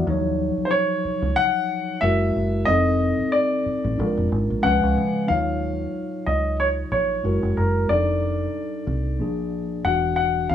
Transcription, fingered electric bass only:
0.07 D#2
0.57 muted fingered electric bass stroke
1.05 muted fingered electric bass stroke
1.22 C#2
2.02 F#1
2.36 F#1
2.68 F1
3.19 muted fingered electric bass stroke
3.66 muted fingered electric bass stroke
3.84 A1
3.99 A#1
4.17 F1
4.32 G#1
4.50 A#1
4.65 C#2
4.83 C#2
4.97 C#3
5.30 D#2
6.27 C#2
6.92 A#1
7.24 F#1
7.43 F#1
7.57 F#1
7.90 F1
8.87 C2
9.19 A#1
9.85 E1
10.50 D#2

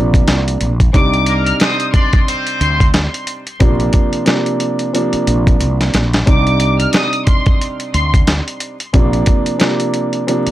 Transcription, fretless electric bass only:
Already playing: A#1
0.27 C2
0.61 A#1
0.94 C2
2.61 D2
3.61 A#1
5.13 muted fretless electric bass stroke
5.27 A#1
5.61 C2
5.94 A#1
6.28 C2
7.94 D2
8.94 A#1
10.47 muted fretless electric bass stroke

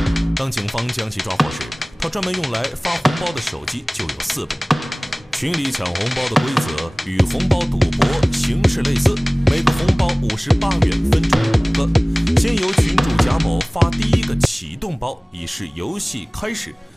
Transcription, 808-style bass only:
Already playing: A1
7.19 F#1
7.51 F#1
7.81 F#1
8.23 F#1
8.64 F#1
9.06 F#1
9.47 F#1
9.88 F#1
10.50 A1
10.82 A1
11.03 C#2
11.12 A1
11.33 A2
11.54 A1
11.95 A1
12.27 E2
12.37 A1
12.78 A1
13.19 A1
13.81 F#1
14.13 F#1

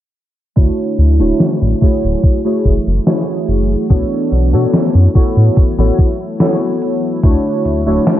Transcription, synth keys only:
0.56 A3 D4 E4 F#4 C#5
1.19 A3 D4 E4 F#4 C#5
1.81 A3 E4 F#4 G#4 C#5
2.44 A3 E4 F#4 G#4 C#5
3.06 A3 E4 F#4 G#4 C#5
3.89 B3 D4 F#4 A4 C#5
4.53 B3 D4 F#4 A4 C#5
5.15 B3 E4 F#4 A4 C#5
5.78 B3 E4 F#4 A4 C#5
6.40 B3 E4 F#4 A4 C#5
7.23 A3 D4 E4 F#4 C#5
7.86 A3 D4 E4 F#4 C#5

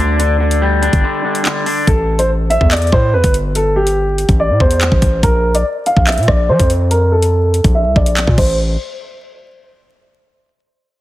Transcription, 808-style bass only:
Already playing: D2
0.93 G1
1.87 A1
2.61 E2
2.92 A2
3.13 E2
3.24 G1
4.29 A1
4.50 A2
4.60 E2
4.92 A1
5.02 A1
5.23 A#1
5.97 A#1
6.17 A#2
6.28 A#1
6.49 F3
6.60 F2
7.64 A#1
7.85 C2
7.96 A#1
8.27 A#2
8.38 A1

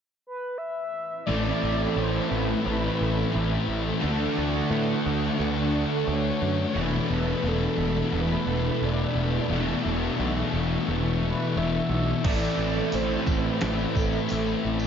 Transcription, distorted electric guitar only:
1.27 A2 E3 A3
1.95 A2 E3 A3
2.63 A2 E3 A3
3.32 A2 E3 A3
4.00 D3 A3 D4
4.68 D3 A3 D4
5.37 D3 A3 D4
6.05 D3 A3 D4
6.74 E2 B2 E3
7.43 E2 B2 E3
8.12 E2 B2 E3
8.80 E2 B2 E3
9.49 E2 B2 E3
10.16 E2 B2 E3
10.86 E2 B2 E3
11.54 E2 B2 E3
12.23 A2 E3 A3
12.91 A2 E3 A3
13.59 A2 E3 A3
14.28 A2 E3 A3

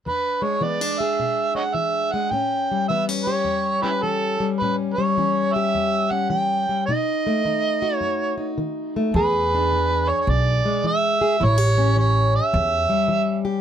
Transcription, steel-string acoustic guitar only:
0.06 E2 D4
0.42 G#3
0.61 E3 B3
0.81 D4
1.00 G#4
1.20 B2
1.55 D4
1.74 E3
2.14 G#3
2.31 A2 C#4
2.71 G3
2.90 E3 B3
3.09 C#4
3.27 G4
3.45 E2
3.83 C#4
4.03 E3
4.40 G3
4.62 A2 C#4
4.98 G3
5.18 E3 C#4
5.56 G4
5.75 E2
6.11 C#4
6.30 E3
6.69 G3
6.88 B2 D#4
7.27 A3
7.45 D#3 D#4
7.82 F#4
8.01 F#2
8.38 D#4
8.58 D#3
8.96 A3
9.15 E2 G#4
9.55 D4
9.73 E3
10.30 B2
10.65 G#3
10.84 E3
11.21 G#4
11.40 A2 E4
11.58 G4
11.78 C#4
11.96 E3
12.53 E2
12.89 G3
13.08 E3
13.45 G4

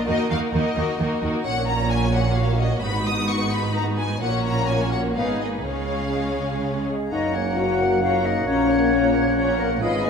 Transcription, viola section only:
0.06 A#3 D#4
0.29 A#3 D#4
0.52 A#3 D#4
0.76 A#3 D#4
0.99 A#3 D#4
1.22 A#3 D#4
1.46 A#3 C#4
2.83 B3 D#4
4.23 A#3 C#4
5.18 B3 D#4
5.43 A#3
5.66 G#3 C#4
7.13 C#4
7.35 A#3
7.58 C#4
7.80 A#3
8.02 C#4
8.25 A#3
8.47 C#4
8.70 A#3
8.92 C#4
9.14 A#3
9.36 C#4
9.60 A#3
9.82 G#3
10.05 B3

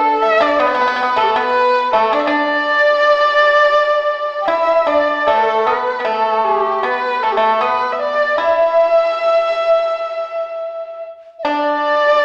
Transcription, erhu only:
Already playing: A4
0.22 E5
0.42 D5
0.60 B4
1.17 A4
1.37 B4
1.94 A4
2.12 D5
2.20 E5
2.27 D5
4.48 E5
4.87 D5
5.27 A4
5.66 B4
5.99 B4
6.06 A4
6.45 G4
6.85 B4
7.23 A4
7.32 G4
7.37 A4
7.63 B4
7.92 E5
8.00 D5
8.38 E5
11.47 D5

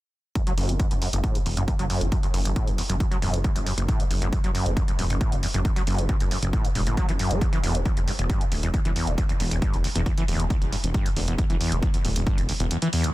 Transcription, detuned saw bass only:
0.58 F#1
0.69 F#1
0.91 F#1
1.13 F#1
1.46 E1
1.57 F#1
1.79 F#1
2.01 F#1
2.34 F#1
2.45 F#1
2.67 F#1
2.90 F#1
3.22 E1
3.34 F#1
3.56 F#1
3.78 F#1
4.11 F#1
4.22 F#1
4.44 F#1
4.66 F#1
4.99 E1
5.10 F#1
5.32 F#1
5.54 F#1
5.87 F#1
5.98 F#1
6.20 F#1
6.42 F#1
6.75 E1
6.87 F#1
7.09 F#1
7.31 F#1
7.63 E1
7.75 E1
7.97 E1
8.19 E1
8.52 D1
8.63 E1
8.85 E1
9.07 E1
9.40 E1
9.51 E1
9.73 E1
9.95 E1
10.28 D1
10.39 E1
10.62 E1
10.84 E1
11.16 E1
11.28 E1
11.50 E1
11.72 E1
12.05 D1
12.16 E1
12.38 E1
12.60 E1

